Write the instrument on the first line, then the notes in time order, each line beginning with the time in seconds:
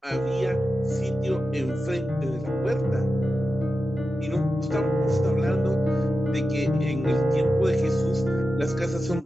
harp
0.10 C2
0.51 G2
0.90 D4
1.29 D#4
1.69 D4
2.08 D#3
2.46 C2
2.84 G2
3.22 D4
3.61 D#4
3.97 D4
4.35 D#3
4.70 C2
5.08 G2
5.46 D4
5.86 D#4
6.26 D4
6.66 D#3
7.04 C2
7.44 G2
7.83 D#4
8.26 F4
8.67 D#4
9.10 F3